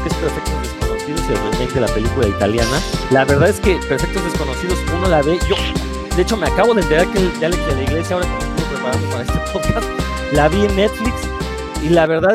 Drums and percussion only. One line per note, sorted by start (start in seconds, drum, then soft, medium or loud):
0.10 snare loud
0.10 closed hi-hat loud
0.10 shaker medium
0.28 shaker soft
0.46 closed hi-hat medium
0.46 shaker medium
0.64 closed hi-hat medium
0.64 shaker soft
0.82 kick loud
0.82 closed hi-hat loud
0.82 shaker medium
0.99 shaker soft
1.17 closed hi-hat medium
1.17 shaker medium
1.35 closed hi-hat medium
1.35 shaker soft
1.52 snare loud
1.52 closed hi-hat medium
1.52 shaker medium
1.70 shaker soft
1.87 closed hi-hat medium
1.87 shaker medium
2.05 kick medium
2.05 closed hi-hat medium
2.05 mid tom medium
2.05 shaker soft
2.22 kick loud
2.22 closed hi-hat loud
2.22 shaker medium
2.40 shaker soft
2.58 kick loud
2.58 closed hi-hat medium
2.58 shaker medium
2.76 closed hi-hat medium
2.76 shaker soft
2.93 snare loud
2.93 closed hi-hat loud
2.93 shaker medium
3.11 shaker soft
3.28 closed hi-hat medium
3.28 shaker medium
3.45 closed hi-hat medium
3.45 shaker soft
3.63 kick loud
3.63 closed hi-hat medium
3.63 shaker medium
3.82 shaker soft
3.99 closed hi-hat medium
3.99 shaker medium
4.17 closed hi-hat medium
4.17 shaker soft
4.34 snare loud
4.34 closed hi-hat loud
4.34 shaker medium
4.53 shaker soft
4.69 closed hi-hat medium
4.69 shaker medium
4.87 kick medium
4.87 closed hi-hat medium
4.87 mid tom loud
4.87 shaker soft
5.05 kick loud
5.05 closed hi-hat loud
5.05 shaker medium
5.22 shaker soft
5.41 kick medium
5.41 closed hi-hat medium
5.41 mid tom medium
5.41 shaker medium
5.58 closed hi-hat medium
5.58 shaker soft
5.75 snare loud
5.75 closed hi-hat loud
5.75 shaker medium
5.93 shaker soft
6.11 closed hi-hat medium
6.11 shaker medium
6.28 closed hi-hat medium
6.28 shaker soft
6.45 kick loud
6.45 closed hi-hat loud
6.45 shaker medium
6.64 shaker soft
6.82 closed hi-hat medium
6.82 shaker medium
6.99 closed hi-hat medium
6.99 shaker soft
7.16 snare loud
7.16 closed hi-hat loud
7.16 shaker medium
7.34 shaker soft
7.52 closed hi-hat medium
7.52 shaker medium
7.70 kick medium
7.70 closed hi-hat medium
7.70 mid tom medium
7.70 shaker soft
7.87 kick loud
7.87 closed hi-hat loud
7.87 shaker medium
8.04 shaker soft
8.22 kick loud
8.22 closed hi-hat medium
8.22 shaker medium
8.40 closed hi-hat medium
8.40 shaker soft
8.57 snare loud
8.57 closed hi-hat loud
8.57 shaker medium
8.76 shaker soft
8.93 open hi-hat medium
8.93 shaker medium
9.11 closed hi-hat medium
9.11 shaker soft
9.28 kick loud
9.28 closed hi-hat loud
9.28 shaker medium
9.46 shaker soft
9.63 closed hi-hat medium
9.63 shaker medium
9.82 closed hi-hat medium
9.82 shaker soft
9.99 snare loud
9.99 closed hi-hat loud
9.99 shaker medium
10.17 shaker soft
10.35 closed hi-hat medium
10.35 shaker medium
10.52 kick medium
10.52 closed hi-hat medium
10.52 mid tom medium
10.52 shaker soft
10.69 kick loud
10.69 closed hi-hat loud
10.69 shaker medium
10.88 shaker soft
11.05 kick medium
11.05 closed hi-hat medium
11.05 mid tom medium
11.05 shaker medium
11.22 closed hi-hat medium
11.22 shaker soft
11.40 snare loud
11.40 closed hi-hat medium
11.40 shaker medium
11.58 shaker soft
11.75 open hi-hat medium
11.75 shaker medium
11.93 closed hi-hat medium
11.93 shaker medium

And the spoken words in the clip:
que es Perfectos Desconocidos, el remake de la película italiana. La verdad es que Perfectos Desconocidos, uno la ve, yo, de hecho, me acabo de enterar que el de Alex de la Iglesia, ahora que me estuve preparando para este podcast, la vi en Netflix. Y la verdad,